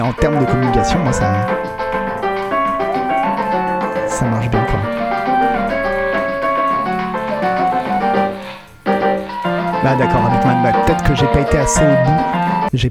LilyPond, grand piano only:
\new Staff \with { instrumentName = "Grand piano" } { \time 4/4 \key g \minor \tempo 4 = 208 r8 <bes bes' d''>4 <g g' g''>4 <bes bes' d''>4 <a a' c''>8 | <fis fis' fis''>4 <a a' c''>4 <a a' c''>8 <a a' c''>4 <g g' g''>8~ | <g g' g''>8 <cis' cis'' e''>4 <g g' g''>4 <cis' cis'' e''>4 <a a' c''>8 | <fis fis' fis''>4 <a a' c''>4 <a a' c''>8 <a a' c''>4 <g g' g''>8~ |
<g g' g''>8 <bes bes' d''>4 <g g' g''>4 <bes bes' d''>4 <cis' cis'' e''>8 | <g g' g''>4 <cis' cis'' e''>4 <cis' cis'' e''>8 <cis' cis'' e''>4 <fis fis' fis''>8~ | <fis fis' fis''>8 <a a' c''>4 <fis fis' fis''>4 <a a' c''>4 <bes bes' d''>8 | <g' bes' d''>8 r2 <g' bes' d''>8 <g' bes' d''>8 r8 |
r8 <f f' f''>4 <a a' c''>4 <f f' f''>4 <bes bes' d''>8 | <f f' f''>4 <bes bes' d''>8 <f f' f''>4 <bes bes' d''>4 <bes bes' ees''>8~ | <bes bes' ees''>8 <f f' f''>4 <bes bes' ees''>4 <f f' f''>4 <a a' d''>8 | }